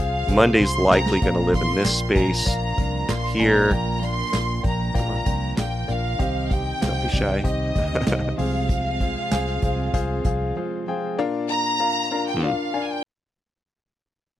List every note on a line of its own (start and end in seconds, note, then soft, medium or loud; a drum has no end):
0.00 0.23 C2 medium
0.00 1.18 C3 medium
0.00 1.24 C3 medium
0.00 1.19 C4 medium
0.00 0.28 F4 medium
0.00 6.16 F4 medium
0.00 0.29 G#4 medium
0.00 1.19 G#4 medium
0.00 0.29 C5 medium
0.00 0.29 F5 loud
0.00 0.56 F5 medium
0.00 0.92 G5 medium
0.28 0.54 C2 medium
0.28 0.53 F4 medium
0.28 0.54 G#4 medium
0.28 0.54 C5 medium
0.28 0.54 F5 medium
0.28 kick medium
0.28 closed hi-hat medium
0.60 0.85 C2 medium
0.60 0.85 F4 medium
0.60 0.85 G#4 medium
0.60 0.85 C5 medium
0.60 0.85 F5 medium
0.60 0.91 C6 medium
0.60 snare medium
0.91 1.16 C2 medium
0.91 1.16 F4 medium
0.91 1.16 G#4 medium
0.91 1.16 C5 medium
0.91 1.16 G5 medium
0.91 1.50 A#5 medium
0.91 snare medium
1.06 snare medium
1.21 1.73 A#1 medium
1.21 1.53 A#2 medium
1.21 2.12 A#2 medium
1.21 1.51 F3 medium
1.21 1.52 A#3 medium
1.21 6.17 A#3 medium
1.21 1.53 D4 medium
1.21 6.17 D4 medium
1.21 1.47 F4 medium
1.21 1.47 A#4 medium
1.21 1.54 A#4 medium
1.21 1.47 D5 medium
1.21 1.47 F5 loud
1.21 kick loud
1.21 closed hi-hat medium
1.52 2.13 F3 medium
1.52 2.15 A#3 medium
1.52 2.16 D4 medium
1.52 1.78 F4 medium
1.52 1.78 A#4 soft
1.52 2.16 A#4 medium
1.52 1.79 D5 soft
1.52 1.79 F5 medium
1.52 2.12 C6 loud
1.52 kick medium
1.52 closed hi-hat medium
1.84 2.10 A#1 medium
1.84 2.09 F4 medium
1.84 2.09 A#4 medium
1.84 2.09 D5 medium
1.84 2.09 G5 medium
1.84 snare medium
1.84 clap medium
1.84 closed hi-hat medium
1.84 tambourine medium
2.15 2.41 A#1 medium
2.15 2.76 F3 medium
2.15 2.77 A#3 medium
2.15 2.78 D4 medium
2.15 2.40 F4 medium
2.15 2.40 A#4 medium
2.15 2.79 A#4 medium
2.15 2.40 D5 medium
2.15 2.40 G#5 medium
2.15 3.09 A#5 medium
2.15 kick medium
2.15 closed hi-hat medium
2.46 2.72 A#1 medium
2.46 2.71 F4 medium
2.46 2.71 A#4 medium
2.46 2.71 D5 medium
2.46 2.71 F5 loud
2.46 kick medium
2.46 closed hi-hat medium
2.77 3.03 C2 medium
2.77 3.06 F3 medium
2.77 3.08 A#3 medium
2.77 3.09 D4 medium
2.77 3.02 F4 medium
2.77 3.02 A#4 medium
2.77 3.10 A#4 medium
2.77 3.03 D5 medium
2.77 3.03 F5 medium
2.77 kick medium
2.77 closed hi-hat medium
3.08 3.34 A#1 medium
3.08 3.38 F3 medium
3.08 3.39 A#3 medium
3.08 3.40 D4 medium
3.08 3.33 F4 medium
3.08 3.34 A#4 medium
3.08 3.41 A#4 medium
3.08 3.33 D5 medium
3.08 3.34 F5 medium
3.08 3.40 C6 medium
3.08 snare loud
3.08 clap loud
3.08 closed hi-hat medium
3.08 tambourine medium
3.39 3.66 A#1 medium
3.39 3.69 F3 medium
3.39 3.70 A#3 medium
3.39 3.71 D4 medium
3.39 3.65 F4 medium
3.39 3.65 A#4 medium
3.39 3.71 A#4 medium
3.39 3.65 D5 medium
3.39 3.65 G#5 medium
3.39 4.02 A#5 medium
3.39 closed hi-hat medium
3.70 4.22 A#1 medium
3.70 4.02 A#2 medium
3.70 4.61 A#2 medium
3.70 4.00 F3 medium
3.70 4.01 A#3 medium
3.70 4.02 D4 medium
3.70 3.96 F4 medium
3.70 3.96 A#4 medium
3.70 4.03 A#4 medium
3.70 3.96 D5 medium
3.70 3.96 G5 medium
3.70 kick loud
3.70 closed hi-hat medium
4.01 4.62 F3 medium
4.01 4.63 A#3 medium
4.01 4.65 D4 medium
4.01 4.27 F4 medium
4.01 4.27 A#4 soft
4.01 4.66 A#4 medium
4.01 4.27 D5 medium
4.01 4.27 F5 medium
4.01 4.65 C6 loud
4.01 closed hi-hat medium
4.32 4.59 A#1 medium
4.32 4.58 F4 medium
4.32 4.58 A#4 medium
4.32 4.58 D5 medium
4.32 4.58 F5 medium
4.32 snare medium
4.32 clap medium
4.32 closed hi-hat medium
4.32 tambourine medium
4.63 4.90 A#1 medium
4.63 5.24 F3 medium
4.63 5.25 A#3 medium
4.63 5.26 D4 medium
4.63 4.89 F4 medium
4.63 4.89 A#4 soft
4.63 5.27 A#4 medium
4.63 4.89 D5 medium
4.63 4.89 G5 medium
4.63 5.54 A#5 medium
4.63 kick medium
4.63 closed hi-hat medium
4.94 5.21 A#1 medium
4.94 5.20 F4 medium
4.94 5.20 A#4 medium
4.94 5.20 D5 medium
4.94 5.20 G5 medium
4.94 kick medium
4.94 closed hi-hat loud
5.25 5.52 C2 medium
5.25 5.55 F3 medium
5.25 5.56 A#3 medium
5.25 5.57 D4 medium
5.25 5.51 F4 medium
5.25 5.51 A#4 medium
5.25 5.58 A#4 medium
5.25 5.51 D5 medium
5.25 5.51 G5 medium
5.25 kick medium
5.25 closed hi-hat medium
5.56 5.83 A#1 medium
5.56 5.87 F3 medium
5.56 5.88 A#3 medium
5.56 5.89 D4 medium
5.56 5.82 F4 medium
5.56 5.82 A#4 medium
5.56 5.90 A#4 medium
5.56 5.82 D5 medium
5.56 5.82 F5 medium
5.56 5.89 G5 medium
5.56 snare loud
5.56 clap medium
5.56 closed hi-hat loud
5.56 tambourine medium
5.87 6.14 A#1 medium
5.87 6.20 F3 medium
5.87 6.20 A#3 soft
5.87 6.21 D4 medium
5.87 6.13 F4 medium
5.87 6.14 A#4 medium
5.87 6.21 A#4 medium
5.87 6.14 D5 medium
5.87 6.14 F5 medium
5.87 6.52 F5 medium
5.87 closed hi-hat medium
6.19 6.71 C2 medium
6.19 7.09 C3 medium
6.19 6.51 C3 medium
6.19 11.14 C3 medium
6.19 6.49 D#3 medium
6.19 11.14 C4 medium
6.19 6.50 C4 medium
6.19 6.44 D#4 loud
6.19 8.36 D#4 medium
6.19 6.51 D#4 medium
6.19 6.45 G4 medium
6.19 8.36 G4 medium
6.19 6.52 G4 medium
6.19 6.45 C5 medium
6.19 6.45 D#5 medium
6.19 kick medium
6.19 closed hi-hat medium
6.49 7.11 D#3 medium
6.49 7.13 C4 medium
6.49 6.76 D#4 medium
6.49 7.14 D#4 medium
6.49 6.75 G4 medium
6.49 7.15 G4 medium
6.49 6.76 C5 medium
6.49 6.76 D#5 medium
6.49 7.45 G5 loud
6.49 kick medium
6.49 closed hi-hat medium
6.81 7.08 C2 medium
6.81 7.07 D#4 medium
6.81 7.07 G4 medium
6.81 7.07 C5 medium
6.81 7.07 F5 medium
6.81 snare loud
6.81 clap medium
6.81 closed hi-hat medium
6.81 tambourine medium
6.98 snare soft
7.12 7.39 C2 medium
7.12 7.74 D#3 medium
7.12 7.76 C4 medium
7.12 7.38 D#4 medium
7.12 7.76 D#4 medium
7.12 7.38 G4 medium
7.12 7.77 G4 medium
7.12 7.38 C5 medium
7.12 7.38 D5 medium
7.12 kick medium
7.12 closed hi-hat medium
7.44 7.70 C2 medium
7.44 7.69 D#4 medium
7.44 7.69 G4 medium
7.44 7.69 C5 medium
7.44 7.70 D#5 loud
7.44 8.35 D#5 medium
7.44 kick medium
7.44 closed hi-hat loud
7.75 8.01 D2 medium
7.75 8.05 D#3 medium
7.75 8.06 C4 medium
7.75 8.00 D#4 medium
7.75 8.07 D#4 medium
7.75 8.00 G4 medium
7.75 8.08 G4 medium
7.75 8.01 C5 medium
7.75 8.00 D#5 medium
7.75 kick medium
7.75 closed hi-hat medium
8.06 8.33 C2 loud
8.06 8.37 D#3 medium
8.06 8.38 C4 medium
8.06 8.32 D#4 medium
8.06 8.39 D#4 medium
8.06 8.32 G4 medium
8.06 8.39 G4 medium
8.06 8.32 C5 medium
8.06 8.32 F5 medium
8.06 snare loud
8.06 clap medium
8.06 closed hi-hat medium
8.06 tambourine medium
8.37 9.15 C2 medium
8.37 9.27 C3 medium
8.37 8.68 F3 medium
8.37 8.69 G#3 medium
8.37 8.69 C4 medium
8.37 8.88 F4 medium
8.37 11.16 F4 medium
8.37 8.70 F4 medium
8.37 8.88 G#4 medium
8.37 11.16 G#4 medium
8.37 8.88 C5 medium
8.37 8.88 F5 medium
8.37 10.53 F5 medium
8.37 open hi-hat medium
8.68 9.00 C3 medium
8.68 8.98 F3 medium
8.68 9.00 G#3 medium
8.68 9.01 C4 medium
8.68 9.01 F4 medium
8.68 kick loud
8.68 closed hi-hat medium
9.00 9.61 F3 medium
9.00 9.62 G#3 medium
9.00 9.63 C4 medium
9.00 9.25 F4 medium
9.00 9.65 F4 medium
9.00 9.25 G#4 medium
9.00 9.26 C5 medium
9.00 9.26 F5 medium
9.00 kick medium
9.00 closed hi-hat medium
9.31 9.57 C2 medium
9.31 9.57 F4 medium
9.31 9.57 G#4 medium
9.31 9.57 C5 medium
9.31 9.57 G#5 loud
9.31 snare loud
9.31 clap medium
9.31 closed hi-hat medium
9.31 tambourine medium
9.47 snare soft
9.62 9.88 C2 medium
9.62 10.23 F3 medium
9.62 10.24 G#3 medium
9.62 10.25 C4 medium
9.62 9.88 F4 medium
9.62 10.27 F4 medium
9.62 9.88 G#4 medium
9.62 9.88 C5 medium
9.62 9.88 F5 medium
9.62 kick medium
9.62 closed hi-hat medium
9.94 10.19 C2 medium
9.94 10.19 F4 loud
9.94 10.19 G#4 loud
9.94 10.19 C5 loud
9.94 10.19 F5 loud
9.94 kick medium
9.94 closed hi-hat medium
10.23 10.51 C2 medium
10.23 10.53 F3 medium
10.23 10.55 G#3 medium
10.23 10.56 C4 medium
10.23 10.50 F4 medium
10.23 10.57 F4 medium
10.23 10.50 G#4 medium
10.23 10.50 C5 medium
10.23 10.50 F5 loud
10.23 kick medium
10.23 closed hi-hat medium
10.55 10.85 F3 medium
10.55 10.86 G#3 medium
10.55 10.87 C4 medium
10.55 10.81 F4 medium
10.55 10.88 F4 medium
10.55 10.81 G#4 medium
10.55 10.81 C5 medium
10.55 10.81 F5 medium
10.86 11.18 F3 medium
10.86 11.18 G#3 medium
10.86 11.19 C4 medium
10.86 11.13 F4 medium
10.86 11.19 F4 medium
10.86 11.13 G#4 medium
10.86 11.13 C5 medium
10.86 11.13 G5 loud
11.19 12.08 A#2 medium
11.19 11.43 D4 loud
11.19 11.44 F4 loud
11.19 11.43 A#4 loud
11.19 11.43 D5 loud
11.19 11.44 F5 loud
11.49 11.74 D4 medium
11.49 11.74 F4 medium
11.49 11.74 D5 medium
11.49 11.74 F5 medium
11.49 12.23 A#5 loud
11.80 12.05 D4 medium
11.80 12.05 F4 medium
11.80 12.05 A#4 medium
11.80 12.05 D5 medium
11.80 12.05 F5 loud
12.11 12.37 D4 medium
12.11 12.37 F4 medium
12.11 12.37 A#4 medium
12.11 12.37 D5 medium
12.11 12.37 F5 medium
12.28 12.43 G5 loud
12.43 12.68 D4 medium
12.43 12.68 F4 medium
12.43 12.68 A#4 medium
12.43 12.68 D5 medium
12.43 12.68 F5 medium
12.43 12.83 F5 medium
12.74 12.99 D4 medium
12.74 12.99 F4 medium
12.74 12.99 A#4 medium
12.74 12.99 D5 medium
12.74 12.99 G#5 medium
12.83 12.90 G#5 medium
12.90 13.03 G5 loud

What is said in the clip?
Monday's likely going to live in this space here. Come on. Don't be shy. hmm.